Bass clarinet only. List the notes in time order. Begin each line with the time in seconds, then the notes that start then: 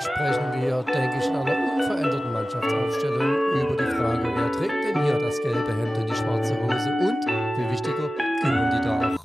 0.30 B2
1.21 F#2
1.46 F#2
2.62 A2
3.52 E2
3.78 E2
4.94 D3
5.86 A2
6.11 A2
7.28 A2
7.60 A2
8.44 E2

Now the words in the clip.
sprechen wir, denke ich, in einer unveränderten Mannschaftsaufstellung über die Frage, wer trägt denn hier das gelbe Hemd und die schwarze Hose und, viel wichtiger, gehören die da auch